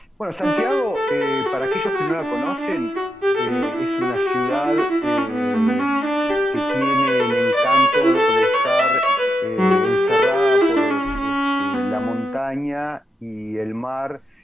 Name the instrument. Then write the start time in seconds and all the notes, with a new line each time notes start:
viola
0.42 D4
0.57 F#4
0.69 G4
0.95 A4
1.08 B4
1.21 A4
1.45 F#4
1.59 G4
1.71 A4
1.84 G4
1.95 F#4
2.09 E4
2.21 D4
2.45 C#4
2.60 D4
2.71 E4
2.96 F#4
3.22 G4
3.37 A4
3.49 B3
3.63 D4
3.75 E4
4.01 F#4
4.15 G4
4.26 F#4
4.52 D4
4.66 E4
4.78 F#4
4.91 E4
5.04 D4
5.18 C#4
5.30 B3
5.54 A3
5.67 B3
5.79 C#4
6.05 D4
6.29 G4
6.56 D4
6.69 B4
6.81 C#5
7.07 B4
7.20 A4
7.30 B4
7.55 D5
7.67 C#5
7.93 B4
8.03 E4
8.17 A4
8.42 B4
8.54 C#5
8.67 D5
8.79 E5
9.05 C#5
9.19 B4
9.58 F#3
9.71 F#4
9.84 G4
10.10 A4
10.22 B4
10.34 G4
10.61 E4
10.76 D4
10.90 C#4
11.17 C#4
11.73 B3